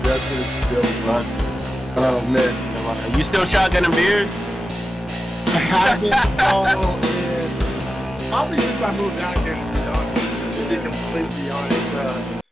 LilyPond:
<<
  \new Staff \with { instrumentName = "Picked electric bass" } { \clef bass \time 4/4 \key bes \lydian \tempo 4 = 77 c,2 c,8 c,4. | bes,,2 bes,,8 bes,,4. | c,2 c,8 c,4. | bes,,2 bes,,8 bes,,4. | }
  \new DrumStaff \with { instrumentName = "Drums" } \drummode { \time 4/4 <cymc bd>8 hh16 <hh bd>16 <hh sn>8 hh16 <hh bd>16 hh8 hh8 <hh sn>8 hh16 hh16 | <hh bd>8 <hh bd>16 <hh bd>16 <hh sn>8 hh8 hh8 hh16 hh16 <hh sn>8 hh8 | <hh bd>8 hh16 <hh bd>16 <hh sn>8 hh16 <hh bd sn>16 hh8 hh8 <hh sn>8 hh16 hh16 | <hh bd>8 <hh bd>16 <hh bd>16 <hh sn>8 hh8 hh8 hh16 hh16 <hh sn>8 hh8 | }
>>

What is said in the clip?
Dude, that shit is still fun. Oh man, uh, you still shotgunning beers? I haven't, bro, and probably since I moved out here. To be honest, just to be completely honest, uh,